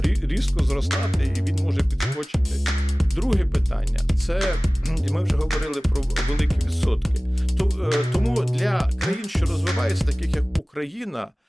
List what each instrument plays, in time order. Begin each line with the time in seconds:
0.04 808-style bass F#1, kick, closed hi-hat
0.15 closed hi-hat
0.37 closed hi-hat
0.48 closed hi-hat
0.59 808-style bass F#1, kick, closed hi-hat
0.70 closed hi-hat
0.81 808-style bass F#2
0.92 clap, closed hi-hat
1.03 closed hi-hat
1.14 808-style bass F#2, kick, closed hi-hat
1.25 closed hi-hat
1.35 closed hi-hat
1.47 closed hi-hat
1.58 closed hi-hat
1.79 808-style bass F#1, kick, closed hi-hat
1.91 closed hi-hat
2.01 808-style bass C#3, clap
2.12 closed hi-hat
2.23 closed hi-hat
2.34 808-style bass C#2, kick, closed hi-hat
2.45 open hi-hat
2.67 clap, closed hi-hat
2.78 closed hi-hat
2.89 closed hi-hat
3.00 808-style bass F#1, kick, closed hi-hat
3.11 closed hi-hat
3.22 closed hi-hat
3.33 808-style bass F#1, kick, closed hi-hat
3.55 808-style bass E1, kick, closed hi-hat
3.66 closed hi-hat
3.87 closed hi-hat
3.98 closed hi-hat
4.09 808-style bass E1, kick, closed hi-hat
4.20 closed hi-hat
4.42 clap, closed hi-hat
4.53 closed hi-hat
4.64 808-style bass E1, kick, closed hi-hat
4.75 closed hi-hat
4.86 closed hi-hat
4.97 808-style bass G2, closed hi-hat
5.08 closed hi-hat
5.30 808-style bass E1, kick, closed hi-hat
5.41 closed hi-hat
5.52 clap
5.62 closed hi-hat
5.74 closed hi-hat
5.84 808-style bass E1, kick, closed hi-hat
5.95 closed hi-hat, open hi-hat
6.03 closed hi-hat
6.10 closed hi-hat
6.17 clap, closed hi-hat
6.28 closed hi-hat
6.39 808-style bass E1, kick, closed hi-hat
6.50 808-style bass E2, kick, closed hi-hat
6.61 closed hi-hat
6.72 closed hi-hat
6.83 808-style bass E1, kick, closed hi-hat
7.05 808-style bass B1, kick, closed hi-hat
7.16 closed hi-hat
7.38 closed hi-hat
7.49 closed hi-hat
7.59 808-style bass B1, kick, closed hi-hat
7.71 closed hi-hat
7.82 808-style bass B2
7.93 clap, closed hi-hat
8.04 closed hi-hat
8.14 808-style bass B2, kick, closed hi-hat
8.26 closed hi-hat
8.36 closed hi-hat
8.48 closed hi-hat
8.58 closed hi-hat
8.80 808-style bass B1, kick, closed hi-hat
8.91 closed hi-hat
9.02 808-style bass F#3, clap
9.13 closed hi-hat
9.24 closed hi-hat
9.35 808-style bass F#2, kick, closed hi-hat
9.46 open hi-hat
9.68 clap, closed hi-hat
9.79 closed hi-hat
9.90 closed hi-hat
10.01 808-style bass B1, kick, closed hi-hat
10.11 closed hi-hat
10.23 closed hi-hat
10.34 808-style bass B1, kick, closed hi-hat
10.55 808-style bass G1, kick, closed hi-hat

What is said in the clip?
різко зростати, і він може підскочити. Друге питання це ми вже говорили про великі відсотки. Е, тому для країн, що розвиваються, таких як Україна,